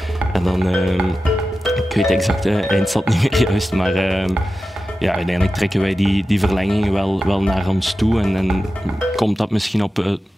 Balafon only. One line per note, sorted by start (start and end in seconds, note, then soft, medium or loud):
0.00 0.44 A4 medium
0.74 1.27 B4 loud
1.27 1.67 A4 loud
1.66 1.99 B4 loud
1.98 2.04 E5 medium
2.04 2.59 C#5 loud
2.63 2.69 C#5 medium
2.70 3.36 B4 loud
3.33 3.81 A4 medium
3.85 4.59 B4 medium
9.01 9.22 B4 loud